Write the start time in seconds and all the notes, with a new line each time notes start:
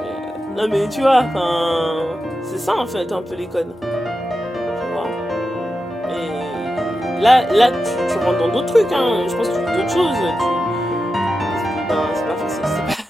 0.00 F4 D#5
0.10 D#4
0.23 F4
0.36 D#4
0.47 G3
0.59 D#4
0.71 D#2 D#5
0.84 D4
0.95 D#4 G5
1.08 D4
1.20 D#2 F5
1.34 D#4
1.45 F4 D#5
1.58 D#4 C5
1.70 F2 D5
1.85 D#4
1.97 F4 C5
2.11 D#4 D5
2.24 A#2 A#3 D4 C5
2.77 F2 A#4
3.30 A#1
3.82 A#2 D5
3.94 D#5
4.05 F3 A#3 F4 F5
4.18 D5
4.31 D#5
4.43 C5
4.54 F3 A#3 F4 D5
4.67 A#4
4.80 C5
4.92 A4
5.05 F3 A#3 F4 A#4
5.18 D5
5.30 A2 C5
5.55 F3 C4 F4
5.90 D5
6.03 F3 C4 F4 D#5
6.16 F5
6.29 G5
6.41 A5
6.54 F3 C4 F4 G5
6.65 F5
6.77 A2 D#5
7.02 F3 C4 F4 G5
7.25 F5
7.38 D5
7.50 F3 C4 F4 D#5
7.62 C5
7.73 D5
7.86 A#4
7.98 F3 C4 F4 C5
8.10 D#5
8.21 A#2 D5
8.47 F3 A#3 F4
8.83 C5
8.94 F3 A#3 F4 A#4
9.07 A4
9.19 A#4
9.31 C5
9.43 F3 A#3 F4 D5
9.55 D#5
9.67 A2 F5
9.78 G5
9.91 F3 C4 F4 A5
10.03 A#5
10.14 A5
10.28 A#5
10.40 F3 C4 F4 C6
10.66 A#2
10.91 F3 A#3 D4
11.14 G2 A#5
11.27 G5
11.40 G3 A#3 D#4 A5
11.52 F5
11.65 G5
11.77 F5
11.89 G3 A#3 D#4 D#5
12.02 D5
12.15 C5
12.26 A#4
12.40 G3 A#3 D#4 C5
12.51 D5
12.63 D#2 D#5
12.75 F5
12.88 G3 A#3 D4 G5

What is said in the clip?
Mais non, mais tu vois, enfin, c'est ça en fait un peu les codes. Tu vois? Et là, là tu, tu rentres dans d'autres trucs, hein. Je pense que tu vis d'autres choses. Tu parce que ben c'est pas forcément c'est pas